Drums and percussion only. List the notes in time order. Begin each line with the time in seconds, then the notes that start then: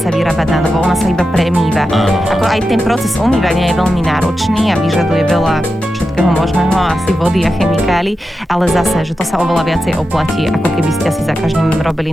0.12 cowbell, high conga
0.30 cowbell, high conga, maracas
0.48 cowbell, high conga, maracas
0.65 cowbell, high conga, maracas
0.83 cowbell, high conga, maracas
1.01 cowbell, high conga, maracas
1.19 cowbell, high conga, maracas
1.36 cowbell, high conga, low conga, maracas
1.54 high conga, maracas
1.72 cowbell, high conga, maracas
1.90 cowbell, high conga, maracas
2.07 cowbell, high conga, maracas
2.26 high conga, maracas
2.43 cowbell, high conga, maracas
2.61 cowbell, high conga, maracas
2.79 cowbell, high conga, maracas
2.97 cowbell, high conga, maracas
3.15 cowbell, high conga, maracas
3.32 cowbell, high conga, maracas
3.50 cowbell, maracas
3.68 cowbell, high conga, maracas
3.86 cowbell, high conga, maracas
4.03 cowbell, high conga, maracas
4.21 cowbell, high conga, low conga, maracas
4.40 high conga
4.57 cowbell, high conga, maracas
4.75 cowbell, high conga, maracas
4.93 cowbell, high conga, maracas
5.12 high conga
5.28 cowbell, high conga, maracas
5.46 cowbell, high conga, maracas
5.64 cowbell, high conga, maracas
5.82 cowbell, high conga, maracas
6.00 cowbell, high conga, maracas
6.18 cowbell, high conga, maracas
6.36 cowbell, high conga, maracas
6.54 cowbell, high conga, maracas
6.71 cowbell, high conga, maracas
6.90 cowbell, high conga, maracas
7.07 cowbell, high conga, low conga, maracas
7.25 high conga, low conga, maracas
7.42 cowbell, high conga, maracas
7.61 cowbell, high conga, maracas
7.78 cowbell, high conga, maracas
8.67 cowbell, high conga, maracas
8.85 cowbell, high conga, maracas
9.21 high bongo, high conga, maracas
9.39 high bongo, high conga, maracas
9.56 high bongo, high conga, maracas
9.74 high bongo, high conga, maracas
9.93 high bongo, high conga, low conga, maracas
10.10 high bongo, high conga, maracas
10.28 high bongo, low bongo, high conga, maracas
10.46 high conga, maracas
10.65 high bongo, high conga, maracas
10.82 high bongo, high conga, maracas
11.00 high bongo, high conga, maracas
11.18 high bongo, high conga, maracas
11.36 high bongo, high conga, maracas
11.54 high conga, maracas
11.72 high bongo, low bongo, high conga, maracas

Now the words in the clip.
sa vyrábať na novo, ona sa iba premýva. Áno, áno. Ako aj ten proces umývania je veľmi náročný a vyžaduje veľa všetkého možného, asi vody a chemikály, ale zase, že to sa oveľa viacej oplatí, ako keby ste si za každým robili